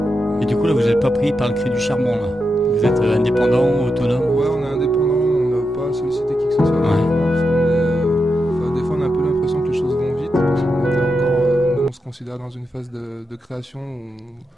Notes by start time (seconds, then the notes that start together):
Already playing: G#1 G#2 G#3 B3 D#4 G#4
0.06 G#4
0.76 A#4
0.99 B4
2.40 G#4
2.84 B1 B2 F#3 B3 D#4 F#4 A#4
3.34 B4
4.20 A#4
4.28 G#4
4.75 F#4
5.22 F#4
6.16 G#4
6.59 E2 E3 G#3 B3 E4 G#4
6.63 A#4
7.09 B4
8.04 G#4
8.50 F#4
8.97 F#4
9.90 G#4
10.34 F#1 F#2 A#2 F#3 C#4 F#4 A#4
10.84 B4
11.77 G#4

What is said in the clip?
Et du coup, là, vous n'êtes pas pris par le cri du charbon, là Vous êtes euh, indépendant, autonome Ouais, on est indépendant, on n'a pas sollicité qui que ce soit pour le moment, parce qu'on est... Euh, enfin, des fois, on a un peu l'impression que les choses vont vite, parce qu'on était encore... Euh, nous, on se considère dans une phase de, création